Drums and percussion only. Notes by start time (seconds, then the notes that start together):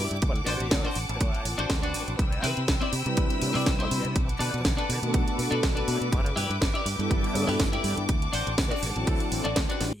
0.11 closed hi-hat
0.22 kick, closed hi-hat
0.36 closed hi-hat
0.47 open hi-hat
0.60 closed hi-hat
0.71 kick, snare, closed hi-hat
0.85 closed hi-hat
0.95 open hi-hat
1.09 closed hi-hat
1.21 kick, closed hi-hat
1.34 closed hi-hat
1.45 open hi-hat
1.59 closed hi-hat
1.70 kick, snare, closed hi-hat
1.83 closed hi-hat
1.94 open hi-hat
2.08 closed hi-hat
2.19 kick, closed hi-hat
2.32 closed hi-hat
2.44 open hi-hat
2.57 closed hi-hat
2.68 kick, snare, closed hi-hat
2.81 closed hi-hat
2.93 open hi-hat
3.06 closed hi-hat
3.17 kick, closed hi-hat
3.30 closed hi-hat
3.42 open hi-hat
3.55 open hi-hat
3.66 kick, snare, closed hi-hat
3.80 closed hi-hat
3.91 open hi-hat
4.05 closed hi-hat
4.16 kick, closed hi-hat
4.29 closed hi-hat
4.41 open hi-hat
4.54 closed hi-hat
4.65 kick, snare, closed hi-hat
4.78 closed hi-hat
4.90 open hi-hat
5.03 closed hi-hat
5.14 kick, closed hi-hat
5.28 closed hi-hat
5.39 open hi-hat
5.52 closed hi-hat
5.63 kick, snare, closed hi-hat
5.77 closed hi-hat
5.88 open hi-hat
6.02 closed hi-hat
6.12 kick, closed hi-hat
6.26 closed hi-hat
6.37 open hi-hat
6.51 closed hi-hat
6.62 kick, snare, closed hi-hat
6.75 closed hi-hat
6.86 open hi-hat
7.00 closed hi-hat
7.11 kick, closed hi-hat
7.24 closed hi-hat
7.35 open hi-hat
7.49 open hi-hat
7.60 kick, snare, closed hi-hat
7.73 closed hi-hat
7.84 open hi-hat
7.97 closed hi-hat
8.09 kick, closed hi-hat
8.22 closed hi-hat
8.33 open hi-hat
8.47 closed hi-hat
8.58 kick, snare, closed hi-hat
8.71 closed hi-hat
8.83 open hi-hat
8.96 closed hi-hat
9.07 kick, closed hi-hat
9.20 closed hi-hat
9.32 open hi-hat
9.45 closed hi-hat
9.56 kick, snare, closed hi-hat
9.70 closed hi-hat
9.81 snare, open hi-hat